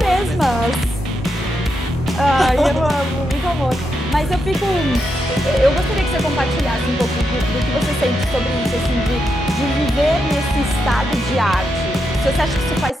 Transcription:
0.01 fingered electric bass E1, overdriven electric guitar E2 B2 E3, kick, open hi-hat
0.21 fingered electric bass E1, overdriven electric guitar E2 B2
0.41 fingered electric bass E1, overdriven electric guitar E2 B2, snare, open hi-hat
0.62 fingered electric bass D2, overdriven electric guitar E2 B2 E3
0.82 fingered electric bass G#1, overdriven electric guitar E2 B2, kick, open hi-hat
1.05 overdriven electric guitar E2 B2
1.25 fingered electric bass A1, overdriven electric guitar A2 E3 A3, snare, open hi-hat
1.45 fingered electric bass A#1, overdriven electric guitar A#2 F3 A#3
1.66 fingered electric bass E1, overdriven electric guitar E2 B2 E3, kick, open hi-hat
1.86 fingered electric bass E1, overdriven electric guitar E2 B2
2.08 fingered electric bass E2, overdriven electric guitar E2 B2, snare, open hi-hat
2.28 fingered electric bass E1, overdriven electric guitar E2 B2 E3
2.48 fingered electric bass E1, overdriven electric guitar E2 B2, kick, open hi-hat
2.69 fingered electric bass E1, overdriven electric guitar E2 B2
2.89 overdriven electric guitar E2 B2 E3, fingered electric bass E2, snare, open hi-hat
3.10 fingered electric bass E1, overdriven electric guitar E2 B2
3.30 fingered electric bass E1, overdriven electric guitar E2 B2 E3, kick, open hi-hat
3.51 fingered electric bass E1, overdriven electric guitar E2 B2
3.71 fingered electric bass E1, overdriven electric guitar E2 B2, snare, open hi-hat
3.92 fingered electric bass D2, overdriven electric guitar E2 B2 E3
4.12 fingered electric bass D2, overdriven electric guitar E2 B2, kick, open hi-hat
4.33 overdriven electric guitar E2 B2, kick
4.54 fingered electric bass A1, overdriven electric guitar A2 E3 A3, lead electric guitar C#5, snare, open hi-hat
4.74 fingered electric bass G1, overdriven electric guitar G2 D3 G3, lead electric guitar D5
4.94 fingered electric bass E1, overdriven electric guitar E2 B2, distorted electric guitar E3 G#3 B3 E4, tonewheel organ E4 B4 F#5, lead electric guitar E5, kick, crash
4.99 overdriven electric guitar E3
5.36 fingered electric bass E1, snare, crash
5.55 fingered electric bass C#2, overdriven electric guitar B2 E3, lead electric guitar D#5, kick
5.61 overdriven electric guitar E2
5.77 fingered electric bass C#2, lead electric guitar C#5, kick, crash
5.98 fingered electric bass E1, lead electric guitar B4, kick
6.18 fingered electric bass E1, overdriven electric guitar E2 B2 E3, lead electric guitar B4, snare, crash
6.38 fingered electric bass C#2, distorted electric guitar E2 B2 E3 G#3 B3 E4
6.42 distorted electric guitar E3
6.57 fingered electric bass D#2, overdriven electric guitar B2 F#3, distorted electric guitar D#3 F#3, tonewheel organ B3 F#4 C#5, lead electric guitar D#5, kick, crash
6.62 distorted electric guitar B3 F#4, overdriven electric guitar B3
6.80 fingered electric bass D#2, lead electric guitar C#5
7.00 fingered electric bass D#2, snare, crash
7.20 fingered electric bass D#2, overdriven electric guitar F#3 B3, kick
7.24 overdriven electric guitar B2
7.40 fingered electric bass A1, lead electric guitar D#5, kick, crash
7.62 kick
7.82 fingered electric bass C#2, overdriven electric guitar B2 F#3, lead electric guitar C#5, snare, crash
7.86 overdriven electric guitar B3
8.03 fingered electric bass F#2, distorted electric guitar B2 F#3 B3 F#4
8.07 distorted electric guitar D#3, lead electric guitar D#5
8.22 fingered electric bass E1, overdriven electric guitar E2 B2 E3, distorted electric guitar E3 G#3 B3, tonewheel organ E4 B4 F#5, lead electric guitar E5, kick, crash
8.27 distorted electric guitar E4
8.65 fingered electric bass E1, snare, crash
8.85 fingered electric bass C#2, overdriven electric guitar B2 E3, kick
8.89 overdriven electric guitar E2
9.06 fingered electric bass C#2, lead electric guitar G#5, kick, crash
9.26 fingered electric bass E1, kick, snare
9.47 fingered electric bass D#2, overdriven electric guitar E2 B2 E3, snare, crash
9.67 fingered electric bass C#2, overdriven electric guitar C#3 G#3 C#4, distorted electric guitar C#3 G#3 C#4, tonewheel organ C#4 G#4 D#5, lead electric guitar E5
9.72 distorted electric guitar E4
9.88 fingered electric bass C#2, lead electric guitar F#5, kick, crash
10.10 fingered electric bass C#2, lead electric guitar G#5
10.29 fingered electric bass C#2, overdriven electric guitar C#3 G#3 C#4, snare, crash
10.51 fingered electric bass C#2, kick
10.68 fingered electric bass G#1, lead electric guitar F#5, kick, crash
10.91 overdriven electric guitar G#3 C#4, kick, snare
10.95 overdriven electric guitar C#3
11.12 fingered electric bass B1, distorted electric guitar C#3 G#3 C#4, lead electric guitar B4, snare, crash
11.16 distorted electric guitar E4
11.32 fingered electric bass F#2, lead electric guitar C#5
11.53 fingered electric bass E1, overdriven electric guitar E2 B2 E3, distorted electric guitar E3 G#3 B3 E4, tonewheel organ E4 B4 F#5, lead electric guitar E5, kick, crash
11.94 fingered electric bass E1, snare, crash
12.14 fingered electric bass C#2, overdriven electric guitar E2 B2 E3, kick
12.35 fingered electric bass C#2, lead electric guitar C#5, kick, crash
12.54 fingered electric bass E1, lead electric guitar B4, kick, snare
12.76 fingered electric bass E1, overdriven electric guitar E2 B2, lead electric guitar B4, snare, crash
12.80 overdriven electric guitar E3

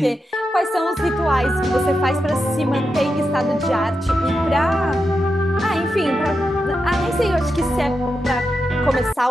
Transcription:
0.33 tonewheel organ A4
0.97 tonewheel organ D2 G#4, ride
1.44 tonewheel organ F#4
1.62 tonewheel organ F#2, snare, hi-hat pedal, ride
2.10 tonewheel organ D4
2.28 tonewheel organ A2, ride
2.32 tonewheel organ C4
2.67 tonewheel organ B3
2.73 hollow-body jazz guitar D3 C4 F#4 B4, tonewheel organ C4
2.94 tonewheel organ G2 D4, snare, hi-hat pedal, ride
3.40 ride
3.60 tonewheel organ F#2 E4, ride
4.06 tonewheel organ E4, kick, ride
4.26 tonewheel organ E2, hollow-body jazz guitar F#3 C4 E4 A4, hi-hat pedal
4.72 tonewheel organ G4, ride
4.93 tonewheel organ F2, ride
5.57 tonewheel organ G2 G#4, snare, hi-hat pedal, ride
5.62 tonewheel organ A4
6.05 hollow-body jazz guitar E3 B3 D4 G4
6.25 tonewheel organ E2 G4, ride
6.47 tonewheel organ D2
6.70 tonewheel organ B1
6.74 tonewheel organ F4
6.92 tonewheel organ D2, hollow-body jazz guitar E3 B3 D4 G4, snare, hi-hat pedal, ride
7.38 tonewheel organ D4, ride
7.58 tonewheel organ G1 B3, ride
8.07 tonewheel organ B3
8.25 tonewheel organ F#1 B4, snare, hi-hat pedal, ride
8.70 hollow-body jazz guitar F#3 B3 D#4
8.90 tonewheel organ G#1 A4, ride

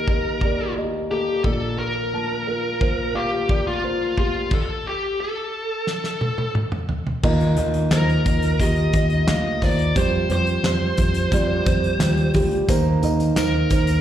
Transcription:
Already playing: felt piano D#2 D#3 A#3 G4 D#5 F5, lead electric guitar A#4
0.08 felt piano A#3 G4 D#5, kick
0.41 felt piano A#3 G4 D5, kick
0.76 felt piano A#3 G4 D#5
1.11 felt piano A#3 G4 A4, lead electric guitar G4
1.44 felt piano A#1 A#2 A#3 F4 D5, lead electric guitar A4, kick
1.79 lead electric guitar A#4
2.14 felt piano A#3 F4 A5
2.47 felt piano A#3 F4 A#4
2.81 felt piano A#3 F4 C5, kick
3.14 felt piano A#3 F4 F5, lead electric guitar G4
3.49 felt piano A#3 F4 D5, kick
3.67 lead electric guitar F4
3.84 felt piano A#3 F4 C5
4.18 felt piano A#3 F4 G4, lead electric guitar F4, kick
4.51 lead electric guitar A4, kick, crash
4.87 lead electric guitar G4
5.20 lead electric guitar A4
5.87 snare
6.04 snare
6.21 high tom
6.38 high tom
6.55 mid tom
6.72 mid tom
6.89 floor tom
7.07 floor tom
7.23 picked electric bass D#2, felt piano D#3 A#3 F4 D#5, kick, crash
7.41 closed hi-hat
7.57 picked electric bass D#2, felt piano A#3 F4 D#5, closed hi-hat
7.74 closed hi-hat
7.91 picked electric bass D#2, felt piano A#3 F4 C5, lead electric guitar A#4, snare, clap, closed hi-hat
8.09 closed hi-hat
8.26 picked electric bass D#2, felt piano A#3 F4 D#5, kick, closed hi-hat
8.42 closed hi-hat
8.60 picked electric bass D#2, felt piano A#3 F4 G4, lead electric guitar D#5, kick, closed hi-hat
8.76 closed hi-hat
8.93 picked electric bass D#2, felt piano A#3 F4 D#5, kick, closed hi-hat
9.10 closed hi-hat
9.27 picked electric bass D2, felt piano A#3 F4 F5, lead electric guitar D#5, snare, clap, closed hi-hat
9.62 picked electric bass D#2, felt piano A#3 F4 C5, lead electric guitar D5, kick, snare, open hi-hat
9.79 closed hi-hat
9.96 picked electric bass F2, felt piano G3 F4 C5, lead electric guitar C5, kick, closed hi-hat
10.29 picked electric bass F2, felt piano G3 F4 C5, lead electric guitar C5, closed hi-hat
10.47 closed hi-hat
10.63 picked electric bass F2, felt piano G3 F4 C5, snare, clap, closed hi-hat
10.97 picked electric bass F2, felt piano G3 F4 C5, kick, closed hi-hat
11.14 closed hi-hat
11.32 picked electric bass F2, felt piano G3 F4 D5, kick, closed hi-hat
11.66 picked electric bass F2, felt piano G3 F4 C5, kick, closed hi-hat
11.84 closed hi-hat
11.99 picked electric bass D#2, felt piano G3 F4 G4, snare, clap, closed hi-hat
12.17 closed hi-hat
12.34 picked electric bass D2, felt piano G3 F4 G4, kick, snare, open hi-hat
12.51 closed hi-hat
12.69 picked electric bass D#2, felt piano D#3 A#3 D#4 C5, kick, closed hi-hat, tambourine
13.02 picked electric bass D#2, felt piano A#3 D#4 D#5, closed hi-hat, tambourine
13.20 closed hi-hat, tambourine
13.36 picked electric bass D#2, felt piano A#3 D#4 C5, lead electric guitar A#4, snare, clap, closed hi-hat, tambourine
13.70 picked electric bass D#2, felt piano A#3 D#4 C5, kick, closed hi-hat, tambourine
13.87 closed hi-hat, tambourine

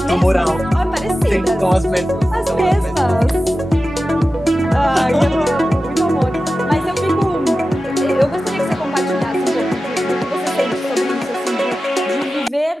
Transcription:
Already playing: detuned saw bass F#1, synth drone F#2 C#3, analog synth pad C#3 F#3 A3 F#4, analog polysynth C#4, riser
0.09 synth pluck F#4, claves, shaker
0.22 synth pluck C#5, kick, shaker
0.34 synth pluck F#4
0.47 detuned saw bass F#1, analog polysynth E4, synth pluck F#4, open hi-hat, low conga, shaker
0.59 synth pluck C#5, shaker
0.72 synth pluck F#4, kick, claves, shaker
0.84 synth pluck F#4
0.97 detuned saw bass F#1, synth pluck C#5, open hi-hat, shaker
1.09 synth pluck F#4, shaker
1.22 analog polysynth E4, synth pluck F#4, kick, low conga, shaker
1.34 synth pluck C#5, claves
1.47 detuned saw bass F#1, synth pluck F#4, open hi-hat, shaker
1.59 synth pluck F#4, shaker
1.72 synth pluck C#5, kick, shaker
1.84 synth pluck F#4, shaker
1.97 detuned saw bass F#1, synth pluck F#4, open hi-hat, low conga, claves, shaker
2.09 synth pluck C#5, shaker
2.22 synth pluck F#4, kick, shaker
2.34 synth pluck F#4
2.47 detuned saw bass F#1, synth pluck C#5, open hi-hat, shaker
2.59 synth pluck F#4, claves, shaker
2.72 synth pluck F#4, kick, low conga, shaker
2.84 synth pluck C#5
2.97 detuned saw bass F#2, synth pluck F#4, open hi-hat, shaker
3.09 synth pluck F#4, shaker
3.22 synth pluck C#5, kick, claves, shaker
3.34 synth pluck F#4
3.47 detuned saw bass F#1, synth pluck F#4, open hi-hat, low conga, shaker
3.59 synth pluck C#5, shaker
3.72 analog synth pad A3 B3 E4, analog polysynth D4, synth pluck E4, kick, shaker
3.84 synth pluck E4, claves, shaker
3.97 detuned saw bass F#1, synth pluck B4, open hi-hat, shaker
4.09 synth pluck E4, shaker
4.22 synth pluck E4, kick, low conga, shaker
4.34 synth pluck B4
4.47 detuned saw bass F#1, synth pluck E4, analog polysynth E4, open hi-hat, claves, shaker
4.59 synth pluck E4, shaker
4.72 synth pluck B4, kick, shaker
4.84 synth pluck E4
4.97 detuned saw bass F#1, synth pluck E4, open hi-hat, low conga, shaker
5.09 synth pluck B4, claves, shaker
5.22 synth pluck E4, analog polysynth F#4, kick, shaker
5.34 synth pluck E4
5.47 detuned saw bass F#1, synth pluck B4, open hi-hat, shaker
5.59 synth pluck E4, shaker
5.72 synth pluck E4, kick, low conga, claves, shaker
5.84 synth pluck B4, shaker
5.97 detuned saw bass F#1, synth pluck E4, open hi-hat, shaker
6.09 synth pluck E4, shaker
6.22 synth pluck B4, kick, shaker
6.34 synth pluck E4, claves
6.47 detuned saw bass F#1, synth pluck E4, open hi-hat, low conga, shaker
6.59 synth pluck B4, shaker
6.72 synth pluck E4, kick, shaker
6.84 synth pluck E4
6.97 detuned saw bass F#2, synth pluck B4, open hi-hat, claves, shaker
7.09 synth pluck E4, shaker
7.22 synth pluck E4, kick, low conga, shaker
7.34 synth pluck B4
7.47 detuned saw bass F#1, synth pluck E4, open hi-hat, shaker
7.59 synth pluck E4, claves, shaker
7.72 analog synth pad C#3 F#3 A3 F#4, analog polysynth C#4, synth pluck F#4, kick, mid tom, low conga, shaker
7.84 synth pluck C#5, shaker
7.97 detuned saw bass F#1, synth pluck F#4, open hi-hat, shaker
8.09 synth pluck F#4, claves, shaker
8.22 synth pluck C#5, kick, mid tom, shaker
8.34 synth pluck F#4
8.47 detuned saw bass F#1, analog polysynth E4, synth pluck F#4, open hi-hat, low conga, shaker
8.59 synth pluck C#5, shaker
8.72 analog polysynth C#4, synth pluck F#4, kick, mid tom, claves, shaker
8.84 synth pluck C#5
8.97 detuned saw bass F#1, synth pluck F#4, open hi-hat, shaker
9.09 synth pluck F#4, shaker
9.22 synth pluck C#5, kick, mid tom, low conga, shaker
9.34 synth pluck F#4, claves
9.47 detuned saw bass F#1, analog polysynth E4, synth pluck F#4, open hi-hat, shaker
9.59 synth pluck C#5, shaker
9.72 analog polysynth C#4, synth pluck F#4, kick, mid tom, shaker
9.84 synth pluck C#5, shaker
9.97 detuned saw bass F#1, synth pluck F#4, open hi-hat, low conga, claves, shaker
10.09 synth pluck F#4, shaker
10.22 synth pluck C#5, kick, mid tom, shaker
10.34 synth pluck F#4
10.47 detuned saw bass F#1, analog polysynth E4, synth pluck F#4, open hi-hat, shaker
10.59 synth pluck C#5, claves, shaker
10.72 analog polysynth C#4, synth pluck F#4, kick, mid tom, low conga, shaker
10.84 synth pluck C#5
10.97 detuned saw bass F#2, synth pluck F#4, open hi-hat, shaker
11.09 synth pluck F#4, shaker
11.22 synth pluck C#5, kick, mid tom, claves, shaker
11.34 synth pluck F#4
11.47 detuned saw bass F#1, analog polysynth E4, synth pluck F#4, open hi-hat, low conga, shaker
11.59 synth pluck C#5, shaker
11.72 analog synth pad B3, analog polysynth C#4, synth pluck F#4, kick, mid tom, shaker
11.84 synth pluck C#5, claves, shaker
11.97 detuned saw bass F#1, synth pluck F#4, open hi-hat, mid tom, shaker
12.09 synth pluck F#4, shaker
12.22 analog polysynth C#4, synth pluck F#4, kick, mid tom, low conga, shaker
12.34 synth pluck C#5

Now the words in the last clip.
mesmas? Do mural. Oh, parecidas. Sim, são as mesmas. As são mesmas. As mesmas. Ai, eu amo, muito amor. Mas eu fico. Eu gostaria que você compartilhasse um pouco do que você sente sobre isso, assim, de, de viver